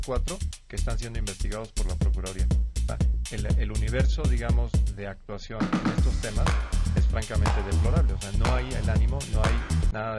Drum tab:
CC |----------------|----------------|----------------|x---------------|
RD |----------------|----------------|----------------|--x---x---x---x-|
HH |xxoxx-oxxxoxxxox|xxoxx-oxx-oxx-ox|xxoxx-ox--------|xxoxxxoxxxoxxxox|
SH |x-xxx-xxx-xxx-xx|x-xxx-xxx-xxx-xx|x-xxx-xx--------|x-xxx-xxx-xxx-xx|
CP |----------------|----------------|----------------|----x-------x---|
SD |----------------|----------------|-------------ooo|----------------|
BD |----------------|o---o---o---o---|o-o-o-o---------|o---o---o---o---|

CC |----------------|
RD |--x---x---x---x-|
HH |xxoxxxoxxxoxxxox|
SH |x-xxx-xxx-xxx-xx|
CP |----x-------x---|
SD |----------------|
BD |o---o---o---o---|